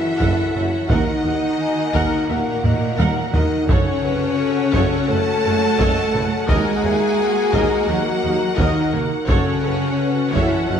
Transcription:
Already playing: E3 C#4 E4 F#4 A4 E5 F#5
0.19 F#1 F#2 A4 F#5, taiko
0.55 F#1 F#2 A4 C#5 E5
0.87 D#2 D#3 A#3 D#4 A#4 D#5 F#5, taiko
0.92 A#4
1.24 D#2 A#4 D#5 F#5
1.61 G#5
1.94 D#2 A#4 F#5, taiko
2.29 D#2 A#2 A#3 A#4 E5 F#5
2.64 D#2 A#4 D#5 F#5, taiko low-mid
2.98 D#2 A#4 F#5, taiko high
3.33 D#2 D#3 D#4 A#4 D#5, taiko low
3.67 F#1 F#2 C#3 C#4 F#4 A4 C#5 F#5, taiko
4.04 F#1 F#2 A4 B4
4.39 A4
4.73 F#1 F#2 A4 C#5, taiko
5.09 F#1 F#2 A3 A4 B4 C#5 A5
5.43 F#1 F#2 A4 C#5
5.79 F#1 F#2 A4 C#5 D#5, taiko
6.14 F#1 F#2 A4 B4 C#5, taiko mid
6.48 D#2 G#3 A#3 G#4 A#4 D#5 G#5, taiko
6.83 D#2 A#4 C#5 E5
7.19 F#5
7.53 D#2 A#4 D#5, taiko
7.87 D#2 F#3 F#4 A#4 C#5 F#5
8.23 D#2 A#4 D#5
8.56 D#2 D#3 D#4 A#4 D#5 F#5, taiko
8.93 D#2 A#4 C#5, taiko mid
9.27 F#1 F#2 C#3 C#4 F#4 A4 C#5 F#5, taiko
9.63 F#1 F#2 A4 B4
9.99 B4
10.33 F#1 F#2 E3 E4 A4 C#5 E5, taiko
10.68 F#1 F#2 F#3 F#4 A4 B4 D#5 F#5

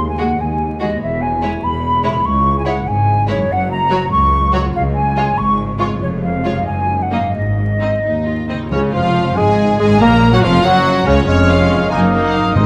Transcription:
Already playing: D#2 D#3 G#3 F#4 G#4
0.09 G#5
0.18 G#3 F#4 G#4 F#5
0.39 D#2 G#5
0.80 E3 G#3 F#4 G#4 D#5
0.88 G#3
0.92 E4
0.97 C#5
1.01 E1 E2 E5
1.22 G#5
1.42 G#3 E4 C#5
1.63 E1 E2 B5
2.04 C#3 G#3 E4 C#5 B5
2.11 G#3
2.16 E4
2.20 C#2 C#5
2.24 C#6
2.58 G#5
2.65 G#3 E4 C#5 F#5
2.86 G#1 G#2 G#5
3.27 F#2 G#3 E4 C#5
3.35 F#3
3.40 F#4
3.44 C#5
3.49 F#1 F#2 F#5
3.70 A#5
3.90 F#3 F#4 C#5
4.11 C#2 C#6
4.53 C#3 F#3 F#4 C#5 C#6
4.61 G#3
4.65 F4
4.69 C#5
4.74 C#2 F5
4.95 G#5
5.17 G#3 F4 C#5
5.37 G#1 G#2 C#6
5.79 G#3 F4 C#5 C#6
5.83 F2
5.88 G#3
5.92 F4
5.97 C#5
6.01 F1 F2 C#5
6.23 F5
6.44 G#3 F4 C#5
6.49 F#2
6.53 A#3
6.58 D#4
6.62 D#5
6.67 F#1 F#2 G#5
7.01 F#5
7.11 A#3 D#4 D#5 F5
7.16 G#2
7.21 C4
7.26 D#4
7.30 D#5
7.35 G#1 G#2 D#5
7.80 C4 D#4 D#5
8.03 D#2 D#4
8.27 F4
8.49 C4 D#4 D#5
8.53 C#3
8.58 C#4
8.62 F4
8.67 C#5
8.71 C#2 C#3 C#4 C#5
8.93 F1 F2 F3 F4 F5
9.36 G#1 G#2 G#3 G#4 G#5
9.79 G#1 G#2 G#3 G#4 G#5
9.83 F#2
9.88 C#4
9.92 F#4
9.97 A#2 A#3 A#4 C#5 A#5
10.01 A#1 A#3
10.32 F#2 F#3 F#4 F#5
10.43 F1 F2 F3 F4 F5
10.64 F#1 F#2 F#3 F#4 F#5
11.06 C#2 F2 C#3 C#4 C#5
11.14 C#4
11.19 G#4
11.23 C#5
11.27 F1 F2 G#3 C#4 C#5 F6
11.48 G#3 C#4 F4 C#5 F5
11.74 F#2
11.78 A#3
11.83 A#4
11.87 D#5
11.91 F#1 F#2 A#3 D#4 A#4 G#5 D#6
12.12 A#3 D#4 A#4
12.25 F#5
12.34 G#2 F5
12.42 C4
12.46 G#4
12.51 D#5
12.56 G#1 G#2 G#3 C4 C5 D#5

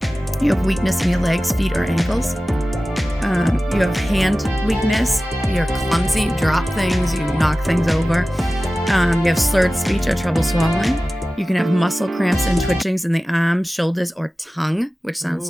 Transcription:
Already playing: C4 E4 G4 C5 E5 C6
0.03 G1, kick, clap, closed hi-hat
0.15 G1, closed hi-hat
0.27 G1, closed hi-hat
0.40 G1, closed hi-hat
0.52 F2 A3 C4 F4 A4 F5 C6, kick, closed hi-hat
0.64 closed hi-hat
0.76 F2, closed hi-hat
0.89 F2, closed hi-hat
1.01 F2, kick, clap, closed hi-hat
1.13 F2, closed hi-hat
1.26 closed hi-hat
1.38 F2, closed hi-hat
1.50 F1, kick, closed hi-hat
1.62 closed hi-hat
1.75 F2 A3 C4 F4 A4, closed hi-hat
1.87 F2, closed hi-hat
1.99 F2, kick, clap, closed hi-hat
2.12 F2, closed hi-hat
2.24 F2, closed hi-hat
2.36 F2, closed hi-hat
2.48 D2 A3 D4 F4 A4 D5 D6, kick, closed hi-hat
2.61 closed hi-hat
2.73 A1, closed hi-hat
2.85 A1, closed hi-hat
2.98 D2, kick, clap, closed hi-hat
3.10 D2, closed hi-hat
3.22 closed hi-hat
3.35 D2, closed hi-hat
3.47 A1, kick, closed hi-hat
3.59 closed hi-hat
3.71 A1 A3 D4 F4 A4, closed hi-hat
3.84 A1, closed hi-hat
3.96 D2, kick, clap, closed hi-hat
4.08 D2, closed hi-hat
4.21 D2 A3 D4 F4 G4, closed hi-hat
4.33 D2, closed hi-hat
4.45 C2 C4 E4 G4 C5 E5 C6, kick, closed hi-hat
4.58 closed hi-hat
4.70 C2 A4, closed hi-hat
4.82 C2, closed hi-hat
4.94 C2, kick, clap, closed hi-hat
5.07 C2, closed hi-hat
5.19 G4, closed hi-hat
5.31 C2, closed hi-hat
5.44 G1, kick, closed hi-hat
5.56 closed hi-hat
5.68 C2 C4 E4 G4 C5, closed hi-hat
5.80 C2, closed hi-hat
5.93 C2, kick, clap, closed hi-hat
6.05 C2, closed hi-hat
6.17 C2, closed hi-hat
6.30 C2, closed hi-hat
6.42 G1 C4 E4 G4 C5, kick, closed hi-hat
6.54 closed hi-hat
6.67 G1, closed hi-hat
6.79 G1, closed hi-hat
6.91 C2, kick, clap, closed hi-hat
7.04 C2, closed hi-hat
7.16 closed hi-hat
7.28 C2, closed hi-hat
7.40 G1, kick, closed hi-hat
7.53 closed hi-hat
7.65 G1 C4 E4 G4 C5, closed hi-hat
7.77 G1, closed hi-hat
7.90 G1, kick, clap, closed hi-hat
8.02 G1, closed hi-hat
8.14 G1, closed hi-hat
8.27 G1, closed hi-hat
8.39 F2 A3 C4 F4 G4 A4 F5, kick, closed hi-hat
8.51 closed hi-hat
8.63 F2 A4, closed hi-hat
8.76 F2, closed hi-hat
8.88 F2, kick, clap, closed hi-hat
9.00 F2, closed hi-hat
9.13 F4, closed hi-hat
9.25 F2, closed hi-hat
9.37 F1 D4, kick, closed hi-hat
9.50 closed hi-hat
9.62 F2 A3 C4 F4 A4, closed hi-hat
9.74 F2, closed hi-hat
9.86 F2, kick, clap, closed hi-hat
9.99 F2, closed hi-hat
10.11 F2, closed hi-hat
10.23 F2, closed hi-hat
10.35 D2 A3 D4 F4 A4 D5 F5 D6, kick, closed hi-hat
10.48 closed hi-hat
10.60 A1, closed hi-hat
10.72 A1, closed hi-hat
10.85 D2, kick, clap, closed hi-hat
10.97 D2, closed hi-hat
11.09 closed hi-hat
11.22 D2, closed hi-hat
11.58 A3 D4 F4 A4
12.08 A3 D4 F4 G4
12.32 C2 C4 E4 G4 C5, kick, closed hi-hat, crash, cabasa
12.45 closed hi-hat, cabasa
12.57 C2 E4 G4, closed hi-hat
12.69 C2 G4, closed hi-hat, cabasa

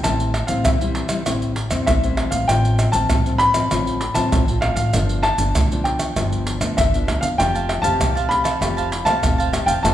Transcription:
0.04 A1 A2 G3 C4 E4 A5, pandeiro, tamborim, maracas, surdo
0.20 pandeiro, maracas
0.34 pandeiro, tamborim
0.47 A1 G3 C4 E4 F5, pandeiro, maracas, surdo
0.64 E2 E3 E5, pandeiro, tamborim, maracas, surdo
0.81 G3 C4 E4, pandeiro, maracas
0.95 pandeiro
1.09 G3 C4 E4, pandeiro, tamborim, maracas
1.26 A1 A2 G3 C4 E4, pandeiro, tamborim, maracas, surdo
1.42 pandeiro, maracas, surdo
1.56 pandeiro
1.71 E2 G3 C4 E4, pandeiro, tamborim, maracas, surdo
1.86 A1 E3 E5, pandeiro, tamborim, maracas, surdo
2.03 G3 C4 E4, pandeiro, maracas
2.17 pandeiro, tamborim
2.31 A1 F5, pandeiro, maracas, surdo
2.48 A1 A2 F3 C4 F4 G5, pandeiro, tamborim, maracas, surdo
2.65 pandeiro, maracas
2.79 pandeiro, tamborim, maracas
2.92 A1 F3 C4 F4 A5, pandeiro, maracas, surdo
3.10 C2 A2, pandeiro, tamborim, maracas, surdo
3.26 F3 C4 F4, pandeiro, maracas
3.38 B5, pandeiro
3.54 F3 C4 F4, pandeiro, tamborim, maracas
3.71 A1 A2 F3 C4 F4, pandeiro, tamborim, maracas, surdo
3.87 pandeiro, maracas, surdo
4.01 pandeiro
4.15 C2 F3 C4 F4 A5, pandeiro, tamborim, maracas, surdo
4.32 A1 A2, pandeiro, tamborim, maracas, surdo
4.48 F3 C4 F4, pandeiro, maracas
4.61 F5, pandeiro, tamborim
4.76 A1 F5, pandeiro, maracas, surdo
4.93 G1 G2 F3 B3 D4, pandeiro, tamborim, maracas, surdo
5.09 pandeiro, maracas
5.23 A5, pandeiro, tamborim
5.38 G1 F3 B3 D4, pandeiro, maracas, surdo
5.55 D2 D3, pandeiro, tamborim, maracas, surdo
5.72 F3 B3 D4, pandeiro, maracas
5.84 G5, pandeiro
5.99 pandeiro, tamborim, maracas
6.16 G1 G2 F3 B3 D4, pandeiro, tamborim, maracas, surdo
6.32 pandeiro, maracas, surdo
6.47 pandeiro
6.61 D2 F3 B3 D4, pandeiro, tamborim, maracas, surdo
6.77 G1 D3 E5, pandeiro, tamborim, maracas, surdo
6.94 F3 B3 D4, pandeiro, maracas
7.07 D2, pandeiro, tamborim, surdo
7.21 E2 F5, pandeiro, maracas, surdo
7.38 F1 F3 A3 C4 G4 C5 F5 G5 A5, pandeiro, tamborim, maracas, surdo
7.55 C5 F5 A5, pandeiro, maracas
7.69 pandeiro, tamborim
7.82 F1 A3 C4 G4 C5 F5 A5, pandeiro, maracas, surdo
8.00 C2 C3 G4 C5 F5 A5, pandeiro, tamborim, maracas, surdo
8.15 C5 F5 A5, pandeiro, maracas
8.29 A3 C4 G4 B5, pandeiro
8.44 C5 F5 A5, pandeiro, tamborim, maracas
8.61 F1 F3 A3 C4 G4 C5 F5 A5, pandeiro, tamborim, maracas, surdo
8.77 C5 F5 A5, pandeiro, maracas, surdo
8.91 muted cavaquinho stroke, pandeiro
9.05 C2 A3 C4 G4 C5 F5 A5, pandeiro, tamborim, maracas, surdo
9.22 F1 C3, pandeiro, tamborim, maracas, surdo
9.38 C5 F5 A5, pandeiro, maracas
9.52 A3 C4 G4 C5 F5 A5, pandeiro, tamborim, maracas
9.66 F1 C5 F5 G5 A5, pandeiro, maracas, surdo
9.83 F1 F3 C4 D4 F4 A4 C5 D5 A5, pandeiro, tamborim, maracas, surdo

